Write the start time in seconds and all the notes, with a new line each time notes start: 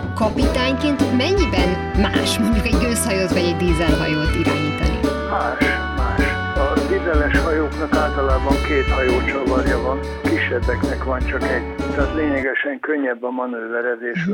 Already playing: A3 D4 F#4 C#5
0.03 F#2, mid tom
0.21 D3 F#3 B3 D4 A4, snare, floor tom, tambourine
0.36 snare
0.41 E2 G3 B3 D4 E4 G4 A#4 D5 E5, kick, snare, crash, tambourine
0.48 B4
0.79 D4, ride, tambourine
0.99 G2 G3 B3 D4 E4 G4 B4, snare, ride, tambourine
1.37 E4 A4, kick, ride, tambourine
1.46 G2, snare, ride
1.57 E2 G3 B3 D4 E4 G4 B4, kick, snare, ride, tambourine
1.94 F#2 D4, kick, ride, tambourine
1.99 G4
2.04 ride
2.14 G3 B3 D4 E4 G4 B4, snare, ride, tambourine
2.51 D#2 B3, kick, ride, tambourine
2.72 E2 F#3 B3 D4 E4 C#5, kick, snare, ride, tambourine
2.78 G3
3.10 D4, ride, tambourine
3.29 F#2 F#3 G3 B3 D4 E4 G4 B4, snare, ride, tambourine
3.33 G4
3.67 E4 A4, kick, ride, tambourine
3.78 E2, snare, ride
3.88 G3 B3 D4 E4 A4 B4, kick, snare, ride, tambourine
4.25 G2 D4, kick, ride, tambourine
4.29 A4
4.35 ride
4.45 G3 B3 D4 E4 G4 A4, snare, ride, tambourine
4.83 D2 E3 A3 B3 D4 A4 C#5 F#5, kick, ride, tambourine
4.89 F#3
5.03 D4, snare, ride, tambourine
5.40 D4, ride, tambourine
5.60 D2 F#3 A3 C#4 D4 E4 F#4 A4, snare, ride, tambourine
5.97 E4 G4, kick, ride, tambourine
6.08 F#2, snare, ride
6.18 F#2 F#3 A3 C#4 D4 F#4 A4, kick, snare, ride, tambourine
6.55 D2 D4 F#4, kick, ride, tambourine
6.65 ride
6.75 F#3 A3 C#4 D4 F#4 A4 C#5, snare, ride, tambourine
7.13 C#2 C#4, kick, ride, tambourine
7.34 D2 F#3 A3 C#4 D4 A4, kick, snare, ride, tambourine
7.72 D4, ride, tambourine
7.91 C#2 F#3 A3 C#4 D4 F#4 A4, snare, ride, tambourine
8.30 E4 G4, kick, ride, tambourine
8.40 D2, snare, ride
8.49 C#2 F#3 A3 C#4 D4 F#4 A4, kick, snare, ride, tambourine
8.87 D2 D4, kick, ride, tambourine
9.07 C#2 F#3 A3 C#4 D4 E4 F#4 A4, snare, tambourine
9.27 snare
9.46 C#2 C#4, snare, tambourine
9.57 snare
9.66 D2 F#3 C#4 D4 G4 A4 C#5 F#5, kick, snare, closed hi-hat, tambourine
9.73 A4
10.03 D4, closed hi-hat, tambourine
10.24 F#2 F#3 A3 C#4 D4 F#4 A4, snare, closed hi-hat, tambourine
10.62 E4, kick, closed hi-hat, tambourine
10.72 F#2, snare
10.82 C#2 F#3 C#4 D4 F4, snare, closed hi-hat, tambourine
10.89 F#4
11.20 D2 D4, kick, closed hi-hat, tambourine
11.40 F#3 A3 C#4 D4 E4 F#4 A4, snare, tambourine
11.78 D#2 C#4, snare, tambourine
11.90 snare
11.98 E1 E3 B3 D4 G4, kick, snare, crash
12.37 E4, closed hi-hat